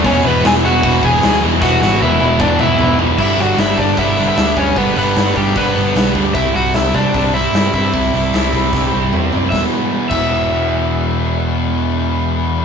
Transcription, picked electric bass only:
0.05 E1
0.25 E1
0.44 E1
0.65 E1
0.83 E1
1.03 E1
1.23 D2
1.44 E1
1.62 E1
1.83 G#1
2.02 E1
2.21 E1
2.40 E1
2.59 E1
2.79 E1
2.99 E1
3.19 G1
3.37 G1
3.58 G1
3.77 G2
3.97 G1
4.38 D2
4.57 D2
4.76 G1
4.97 G1
5.17 G1
5.35 G1
5.56 G1
5.77 G1
5.96 B1
6.15 D2
6.35 C2
6.56 C2
6.75 C2
6.95 C3
7.15 C2
7.54 G2
7.74 G2
7.93 C2
8.14 C2
8.34 C2
8.53 C2
8.73 C2
8.94 C2
9.13 E2
9.34 F#2
9.52 E1
10.11 E1

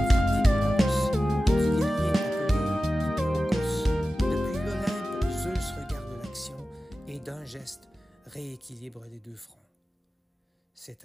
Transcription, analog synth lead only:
Already playing: F5
0.45 D5
0.79 C5
1.13 G#4
1.47 A#4
1.81 D5
2.50 D#5
3.18 C5
3.52 A#4
3.86 A#4
4.21 C5
4.54 D#5
5.22 F5
5.91 D5
6.25 C5
6.59 A#4
6.93 C5
7.27 D#5
7.61 F5
7.95 D#5
8.29 C5

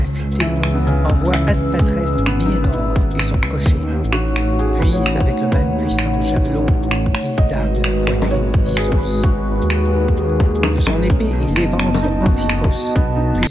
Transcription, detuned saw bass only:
Already playing: C#2
1.79 C#2
2.17 G#1
3.42 C#2
3.66 D#2
4.04 A1
5.52 D#2
5.90 A1
7.38 G#1
9.24 G#1
9.63 D#2
10.87 G#1
11.10 B1
11.48 F#1
12.95 B1
13.35 F#1

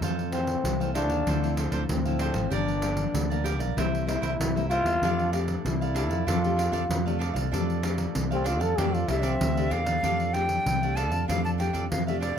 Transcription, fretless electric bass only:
0.01 F2
0.64 C2
1.09 D#2
1.27 D2
1.72 D2
1.89 D2
2.34 G#1
2.51 G1
3.14 D2
3.59 B1
3.77 C2
4.22 C2
4.40 C2
4.84 E2
5.02 F2
5.65 C2
6.10 F2
6.27 F2
6.72 F2
6.89 F2
7.35 C2
7.52 F2
8.15 C2
8.60 F2
8.78 F2
9.08 C2
9.41 D2
9.71 E2
10.03 F2
10.66 C2
11.11 F2
11.29 F2
11.74 F2
11.92 F2

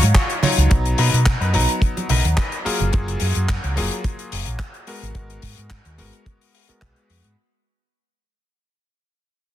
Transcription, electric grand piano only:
Already playing: F#3 D#4 C#5 F5
0.42 F#3 D#4 F4 C#5
0.70 F#3 B3 D#4 A#5
1.53 F#3 B3 D#4 A#5
2.65 F#3 A#3 F4 G#4
2.92 F#3 A#3 F4 G#4
3.76 F#3 A#3 F4 G#4
4.87 G#3 B3 F#4 A#4
5.14 G#3 B3 F#4 A#4
5.98 G#3 B3 F#4 A#4
6.68 G#3 B3 F#4 A#4
6.81 G#3 B3 F#4 B4

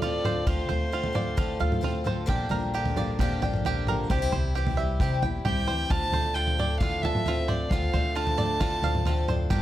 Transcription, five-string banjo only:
Already playing: D5 F5
0.02 F4
0.25 C5
0.47 F4
0.69 C5
0.93 F4
1.15 D5
1.38 F4
1.60 F5
1.84 F4
2.07 C5
2.29 G4
2.51 A#4
2.74 G4
2.97 D5
3.20 G4
3.42 G5
3.66 G4
3.88 A#4
4.11 G4
4.32 C5
4.55 G4
4.77 E5
5.01 G4
5.23 G5
5.45 G4
5.67 C5
5.91 F4
6.13 C5
6.36 F4
6.59 D5
6.82 F4
7.05 A5
7.28 F4
7.48 C5
7.72 F4
7.93 C5
8.16 F4
8.38 D5
8.60 F4
8.84 F5
9.07 F4
9.28 C5
9.50 G4

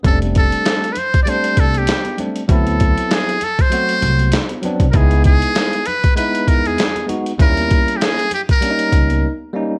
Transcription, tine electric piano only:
0.03 G3 A3 C4 C#4
0.13 D4
1.25 G3 A3 C4 D4
2.17 G3 A3 C4 D4
2.48 F#3 B3 C4 E4
3.70 F#3 A3 C4 F#4
4.62 F#3 B3 C4 D4
4.93 G#3 B3 D#4 E4
6.15 G#3 B3 D#4 E4
7.06 G#3 B3 D#4 F#4
7.38 G3 A#3 C#4 E4
8.61 G3 A#3 C#4 D4
8.70 D#4
9.53 G3 A#3 C#4 D#4

